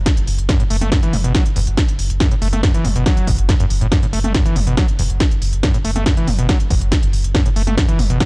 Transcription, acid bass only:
0.49 0.58 F#2 loud
0.60 0.63 A2 loud
0.70 0.76 A3 loud
0.81 0.90 A3 medium
0.92 1.01 F#2 medium
1.03 1.15 E3 loud
1.13 1.17 F#2 medium
1.24 1.33 B2 medium
1.35 1.44 F#3 medium
1.56 1.60 E2 loud
2.20 2.29 F#2 loud
2.31 2.35 A2 loud
2.42 2.48 A3 loud
2.53 2.61 A3 medium
2.63 2.72 F#2 medium
2.74 2.86 E3 loud
2.85 2.88 F#2 medium
2.96 3.04 B2 medium
3.06 3.29 F#3 medium
3.27 3.31 G2 loud
3.49 3.55 F#2 medium
3.60 3.66 F#2 medium
3.81 3.87 A2 medium
3.92 4.01 F#2 loud
4.03 4.06 A2 loud
4.13 4.19 A3 loud
4.24 4.33 A3 medium
4.35 4.44 F#2 medium
4.46 4.58 E3 loud
4.56 4.60 F#2 medium
4.67 4.76 B2 medium
4.77 4.87 F#3 medium
4.99 5.03 E2 loud
5.63 5.72 F#2 loud
5.74 5.78 A2 loud
5.85 5.91 A3 loud
5.96 6.04 A3 medium
6.06 6.15 F#2 medium
6.17 6.29 E3 loud
6.28 6.31 F#2 medium
6.39 6.47 B2 medium
6.49 6.58 F#3 medium
6.71 6.74 E2 loud
7.35 7.44 F#2 loud
7.46 7.49 A2 loud
7.56 7.62 A3 loud
7.67 7.76 A3 medium
7.77 7.87 F#2 medium
7.88 8.00 E3 loud
7.99 8.03 F#2 medium
8.10 8.19 B2 medium
8.20 8.25 F#3 medium

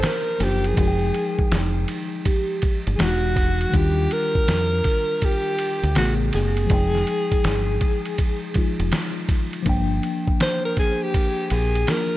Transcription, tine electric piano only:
0.00 0.35 F3 medium
0.00 0.36 A#3 medium
0.00 0.37 D4 medium
0.00 0.38 G4 medium
0.38 0.73 F3 soft
0.38 0.77 A#3 soft
0.38 0.77 D4 soft
0.38 0.78 F4 soft
0.74 2.94 F3 medium
0.74 2.95 G#3 medium
0.79 2.96 D#4 medium
0.79 0.87 F#4 medium
0.87 3.01 G5 medium
2.98 3.73 E3 medium
2.98 3.73 G#3 medium
2.98 3.74 D#4 medium
2.98 3.09 E4 medium
3.08 3.78 F#4 medium
3.70 5.90 D#3 medium
3.70 5.91 G3 medium
3.75 5.92 D4 medium
3.75 5.93 F4 medium
5.95 6.69 C#3 medium
5.95 6.70 A3 medium
5.95 6.71 B3 medium
5.95 6.71 G#4 medium
6.67 8.50 F3 medium
6.67 8.51 G#3 medium
6.71 8.52 D#4 medium
6.71 8.53 G5 medium
8.54 9.61 F3 medium
8.54 9.66 G#3 soft
8.54 9.67 D#4 soft
8.54 9.67 F4 medium
9.63 11.83 F3 medium
9.63 11.84 A#3 medium
9.67 11.85 D4 medium
9.67 11.86 G5 medium
11.87 12.17 F3 soft
11.87 12.17 A#3 soft
11.87 12.17 D4 soft
11.87 12.17 F4 soft

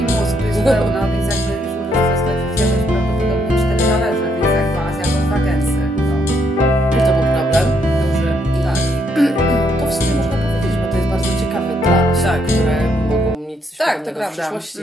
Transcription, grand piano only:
0.00 1.89 G4 medium
0.00 1.90 B4 medium
0.00 1.91 E5 medium
1.92 3.75 A4 medium
1.92 3.76 C5 medium
1.96 3.77 F5 medium
3.79 4.41 A4 medium
3.79 4.42 C5 medium
3.79 3.88 E5 medium
3.88 4.46 F5 medium
4.41 6.54 G4 medium
4.41 6.55 B4 medium
4.41 6.56 D5 medium
6.57 9.02 G4 medium
6.57 9.03 C5 medium
6.61 9.04 E5 medium
9.35 11.81 G4 medium
9.35 11.82 B4 medium
9.40 11.83 E5 medium
11.82 13.35 A4 medium
11.82 13.35 C5 medium
11.86 13.35 F5 medium

